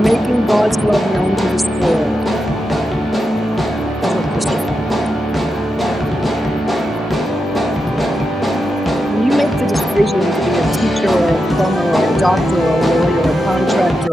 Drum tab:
CC |----------------|----------------|----------------|----------------|
HH |o---o---o---o---|o---o---o---o---|o---o---o---o---|o---o---o---o---|
SD |o---o---o---o---|o---o---o---o---|o---o---o---o---|o---o---o---o---|
BD |o-----ooo-o-----|o-----o-o-o-----|o-----ooo-o-----|o-----ooo-o-----|

CC |----------------|----------------|x---------------|----------------|
HH |o---o---o---o---|o---o---o-------|----o---o---o---|o---o---o---o---|
SD |o---o---o---o---|o---o---o---oooo|----o-------o---|----o-------o---|
BD |o-----ooo-o-----|o-----o-o-o-----|o-----o-o-----o-|o-----o-o-----o-|